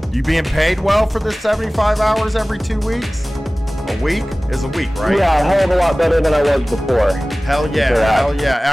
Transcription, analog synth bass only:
\new Staff \with { instrumentName = "Analog synth bass" } { \clef bass \time 4/4 \key cis \minor \tempo 4 = 140 r8 dis,16 dis,16 r8 dis,16 dis,16 r16 dis,16 dis,,16 dis,16 r8 dis,,16 dis,16 | r8 cis,16 cis,16 r8 cis,16 cis,16 r16 cis,16 gis,,16 cis,16 r8 cis,16 cis,16 | r8 cis,16 cis,16 r8 cis,16 cis,16 r16 cis,16 gis,,16 cis,16 r8 cis,16 cis,16 | r8 cis,16 cis,16 r8 cis,16 cis,16 r16 cis,16 gis,,16 cis,16 r8 cis,16 cis,16 |
r8 cis,16 cis,16 r8 cis,16 cis,16 r16 gis,,16 cis,16 cis,16 r8 b,,16 cis,16 | }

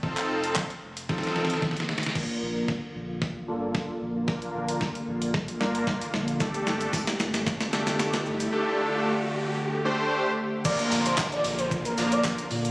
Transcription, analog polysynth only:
\new Staff \with { instrumentName = "Analog polysynth" } { \time 4/4 \key bes \major \tempo 4 = 113 <c' ees' f' a'>4 r4 <c' ees' f' a'>4 r4 | <bes d' f' bes'>4 r4. <bes d' f' a'>4 r8 | <bes d' f' bes'>4 r4. <bes d' f' bes'>4 r8 | <a d' g' a'>4 r4. <a d' g' a'>4 r8 |
<a d' g' a'>4 r4. <a d' g' c''>4 r8 | <f bes d' f' bes'>4 r4. <f bes d' f' bes'>4 r8 | }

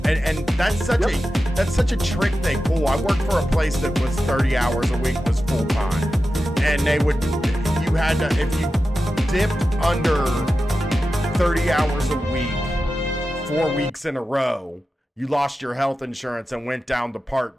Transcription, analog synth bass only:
\new Staff \with { instrumentName = "Analog synth bass" } { \clef bass \time 4/4 \key f \minor \tempo 4 = 138 r8 f,,8 r8 f,,8 r8 f,,8 r8 f,,8 | r8 f,,8 r8 f,,8 r8 f,,8 r8 f,,8 | r8 f,,8 r8 f,,8 r8 f,,8 r8 f,,8 | r8 ees,8 r8 ees,8 r8 ees,8 r8 ees,8 |
r8 ees,8 r8 ees,8 r8 ees,8 r8 ees,8 | r8 aes,,8 r8 aes,,8 r8 aes,,8 r8 aes,,8 | r8 aes,,8 r8 aes,,8 r8 aes,,8 r8 aes,,8 | f,,1 | }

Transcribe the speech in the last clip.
And and that's such Yep. a that's such a trick they pull. I worked for a place that was 30 hours a week was full time, and they would you had to if you dipped under 30 hours a week, four weeks in a row, you lost your health insurance and went down to part